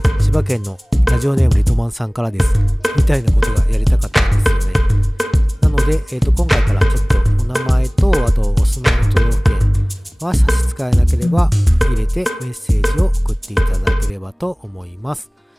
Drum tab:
HH |----------------|----------------|----------------|----------------|
SH |xxxxxxxxxxxx----|xxxxxxxxxxxxxxxx|xxxxxxxxxxxxxxxx|xxxxxxxxxxxxxxxx|
CP |----------------|------------x---|------------x---|------------x---|
SD |r------r--------|r--r---r----r-r-|r--r---r----r-r-|r--r---r----r-r-|
T1 |----------------|----------------|----------------|----------------|
T2 |-oo-------------|-o-----------o--|-o-----------o--|-o-----------o--|
FT |----------------|----------------|----------------|----------------|
BD |o-----o---o-----|o---o-o---o-o---|o---o-o---o-o---|o---o-o---o-o---|

HH |--------------o-|----------------|
SH |xxxxxxxxxxxxxxxx|xxxxxxxxxxxxxxxx|
CP |----------------|----------------|
SD |r------r--------|r--r---r----r-r-|
T1 |------------o---|----------------|
T2 |-oo-----------o-|----------------|
FT |---------------o|----------------|
BD |o-----o---o-----|----------------|